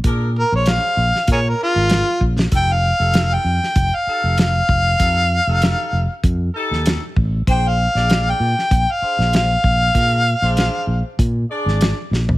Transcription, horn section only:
X:1
M:4/4
L:1/16
Q:"Swing 16ths" 1/4=97
K:Bbmix
V:1 name="Horn section"
[DAB]2 z [DAc]3 z4 [DAB]3 z3 | [EG=A]2 z [EGA]3 z4 [EGA]3 z3 | [EG=A]2 z [EGA]3 z4 [EGA]3 z3 | [DAc]2 z [DAd]3 z4 [DAc]3 z3 |
[DAB]2 z [DAc]3 z4 [DAd]3 z3 |]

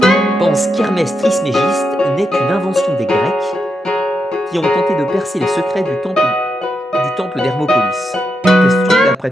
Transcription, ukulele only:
X:1
M:4/4
L:1/8
Q:"Swing" 1/4=78
K:Gb
V:1 name="Ukulele"
[DGAd] [DGd] [DGAd] [DGd] [DGAd] [DGd] [DGAd] [DGd] | [GABd] [GAd] [GABd] [GAd] [GABd] [GAd] [GABd] [GAd] | [^F=B^d^f] [FBf] [FBdf] [FBf] [FBdf] [FBf] [FBdf] [Ff] |]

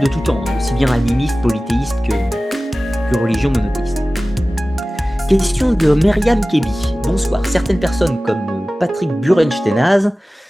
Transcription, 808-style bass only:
X:1
M:4/4
L:1/8
Q:1/4=146
K:Bbdor
V:1 name="808-style bass" clef=bass
B,,, A,,,4 B,,,2 z | B,,,3 z2 B,,,2 z | F,,, F,,,4 C,,2 z | F,,,3 F,,,2 F,,,2 z |
B,,, A,,,4 B,,,2 z | z8 |]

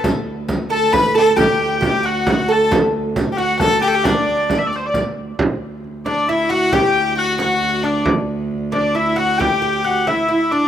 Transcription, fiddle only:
X:1
M:6/8
L:1/16
Q:3/8=90
K:D
V:1 name="Fiddle"
z6 A2 B2 A2 | G4 G2 F4 A2 | z4 z3/2 G/2 F2 A2 G/2 A/2 G | D4- D z6 z |
z6 D2 E2 F2 | G4 F2 F4 D2 | z6 D2 E2 F2 | G6 E4 D2 |]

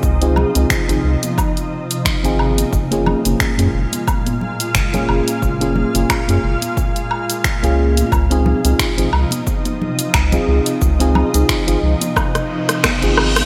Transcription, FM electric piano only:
X:1
M:4/4
L:1/16
Q:"Swing 16ths" 1/4=89
K:Gblyd
V:1 name="FM electric piano"
[CEFA] [CEFA]2 [CEFA]2 [CEFA] z6 z [CEFA]3 | z [B,DFA]2 [B,DFA]2 [B,DFA] z6 z [B,DFA]3- | [B,DFA] [B,DFA]2 [B,DFA]2 [B,DFA] z6 z [B,DFA]3 | z [CEFA]2 [CEFA]2 [CEFA] z6 z [CEFA]3- |
[CEFA] [CEFA]2 [CEFA]2 [CEFA] z6 z [CEFA]3 |]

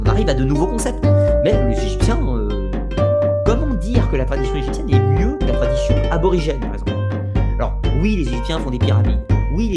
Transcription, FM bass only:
X:1
M:4/4
L:1/16
Q:1/4=123
K:none
V:1 name="FM bass" clef=bass
G,,,8 G,,2 _B,,, z G,,,4 | G,,,8 G,,4 G,,,4 | G,,,8 G,,2 _B,,, z G,,,4 | G,,,8 G,,4 G,,,4 |
G,,,8 G,,2 _B,,, z G,,,4 |]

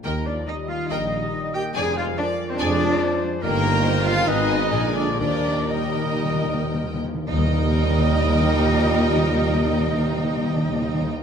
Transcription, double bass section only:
X:1
M:4/4
L:1/8
Q:1/4=122
K:Eb
V:1 name="Double bass section" clef=bass
E,,2 z2 B,,,2 z2 | F,,2 z2 F,,2 z2 | G,,,4 A,,,2 B,,,2 | E,,6- E,, z |
E,,8- | E,,8 |]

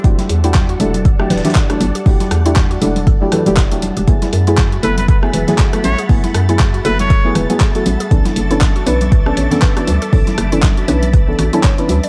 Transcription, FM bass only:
X:1
M:4/4
L:1/16
Q:"Swing 16ths" 1/4=119
K:F#phr
V:1 name="FM bass" clef=bass
E,,, z E,,4 E,,,4 D,,, z3 G,,, z | E,,, z E,,4 E,,,4 z E,,,4 E,,, | F,,, z F,,4 F,,,4 E,,, z3 A,,, z | F,,, z F,,4 F,,,4 E,,, z3 A,,, z |
B,,, z F,,,4 B,,,4 A,,, z3 D,, z | B,,, z F,,,4 B,,,4 A,,, z3 D,, z |]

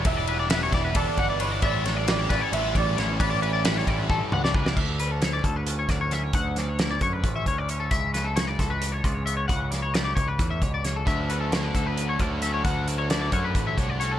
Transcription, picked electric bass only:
X:1
M:7/8
L:1/16
Q:1/4=133
K:D
V:1 name="Picked electric bass" clef=bass
E,,,6 E,,,2 E,,, z G,,,4 | A,,,6 A,,, z A,,,2 A,,,2 A,,,2 | A,,,6 A,,,2 A,,, z C,,4 | D,,6 D,,4 D,,4 |
D,,6 F,,2 A,,,2 D,,4 | C,,6 C,,4 C,,4 | C,,6 C,,2 E,,2 C,,4 | D,,6 D,,4 D,,4 |
D,,6 F,,2 A,,,2 =C,,4 |]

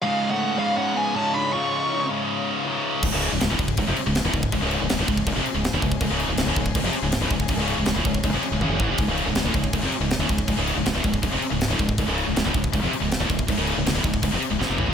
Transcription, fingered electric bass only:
X:1
M:4/4
L:1/16
Q:1/4=160
K:C#
V:1 name="Fingered electric bass" clef=bass
z16 | z16 | C,,, C,,,2 C,,, C,,, =D,,, C,,,2 C,,, E,,, z C,,,2 D,,, C,,,2 | C,,, C,,,2 C,,, C,,, =D,,, C,,,2 C,,, E,,, z C,,,2 D,,, C,,,2 |
C,,, C,,,2 C,,, C,,, =D,,, C,,,2 C,,, E,,, z C,,,2 D,,, C,,,2 | C,,, C,,,2 C,,, C,,, =D,,, C,,,2 C,,, E,,, z C,,, F,,, E,,, =A,,, E,,, | C,,, C,,,2 C,,, C,,, =D,,, C,,,2 C,,, E,,, z C,,,2 D,,, C,,,2 | C,,, C,,,2 C,,, C,,, =D,,, C,,,2 C,,, E,,, z C,,,2 D,,, C,,,2 |
C,,, C,,,2 C,,, C,,, =D,,, C,,,2 C,,, E,,, z C,,,2 D,,, C,,,2 | C,,, C,,,2 C,,, C,,, =D,,, C,,,2 C,,, E,,, z C,,, F,,, E,,, =A,,, E,,, |]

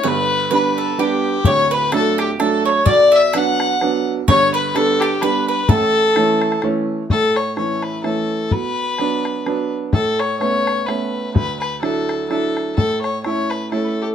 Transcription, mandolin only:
X:1
M:3/4
L:1/8
Q:"Swing" 1/4=127
K:Amix
V:1 name="Mandolin"
B2 B A G2 | c B A G A c | d e f3 z | c B A G B B |
A4 z2 | z6 | z6 | z6 |
z6 | z6 |]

